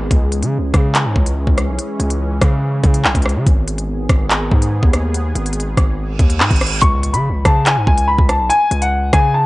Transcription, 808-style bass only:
0.11 C#2
0.42 C#3
0.58 C#2
0.74 C#3
1.05 G#2
1.16 C#2
1.47 C#2
1.68 B1
2.00 C#2
2.42 C#3
2.84 C#3
3.05 B1
3.15 C#2
3.36 C#3
3.46 G#1
4.09 G#1
4.51 G#2
4.83 D#2
5.35 G#1
5.77 G#1
6.19 D#2
6.40 G#2
6.51 G#1
6.82 C#2
7.14 C#3
7.29 C#2
7.45 C#3
7.77 G#2
7.87 C#2
8.19 C#2
8.40 B1
8.71 C#2
9.13 C#3

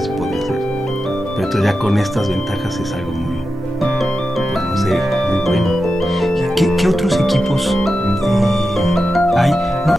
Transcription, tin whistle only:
0.09 G5
0.21 G5
0.33 B5
0.49 G5
0.87 C6
1.05 D6
1.25 D6
1.43 E6
1.61 D6
1.98 D6
2.16 C6
3.82 D6
4.01 C6
4.19 D6
4.36 C6
4.55 E6
4.92 D6
5.10 D6
5.46 C6
5.65 B5
5.82 A5
6.00 C6
6.20 A5
6.49 G5
6.55 A5
7.11 D6
7.31 C6
7.43 C6
7.54 C6
7.66 C6
7.86 E6
8.21 D6
8.41 D6
8.76 C6
8.96 E6
9.14 F6
9.27 D6 E6
9.51 E6
9.87 F6

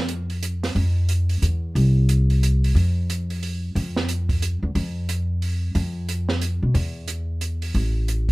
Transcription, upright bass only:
Already playing: F2
0.75 F2
1.42 E2
1.75 C2
2.75 F2
3.75 F2
4.63 E2
4.75 F2
5.75 F2
6.63 B2
6.74 E2
7.74 A1

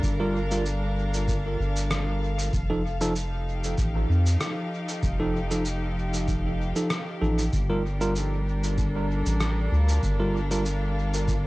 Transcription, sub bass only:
0.03 G1
1.59 G1
2.53 F1
3.78 A1
4.09 F2
5.03 F1
7.22 A1
7.53 G1
9.26 A1
9.72 D2
10.03 G1

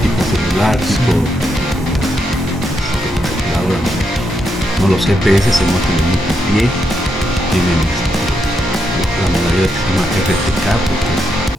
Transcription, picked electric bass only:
0.04 A#1
0.20 G1
0.35 G1
0.51 F1
0.81 F1
0.96 F1
1.12 F1
1.27 F1
1.41 D2
1.57 D2
1.72 F1
2.03 F1
2.18 F1
2.33 F1
2.48 F1
2.62 D2
2.78 A1
2.94 A#1
3.23 A#1
3.39 A#1
3.55 A#1
3.70 A#1
3.84 G1
4.01 G2
4.16 A#1
4.43 A#1
4.62 A#1
4.77 A#1
4.90 A#1
5.04 G1
5.21 G1
5.37 F1
5.51 F1
5.66 F1
5.84 F1
5.99 F1
6.14 F1
6.28 F1
6.43 F1
6.60 F1
6.74 F1
6.90 F2
7.06 F1
7.22 A#1
7.37 F1
7.50 C2
7.67 F1
7.83 A#1
7.96 A#1
8.11 A#1
8.28 A#1
8.43 A#1
8.59 A#1
8.72 A#1
8.87 A#1
9.04 A#1
9.17 A#1
9.33 A#2
9.49 A#1
9.65 D2
9.79 A#1
9.93 F2
10.07 F1
10.24 F1
10.39 F1
10.52 F1
10.71 F1
10.86 F1
11.02 F1
11.16 F1
11.29 F1
11.47 F1

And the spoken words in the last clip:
tipo celular, Sí. tipo como, pues, como calculadora más o menos. No, los GPS se montan en un tripié, tienen este lo- la modalidad que se llama RTK, pues, que es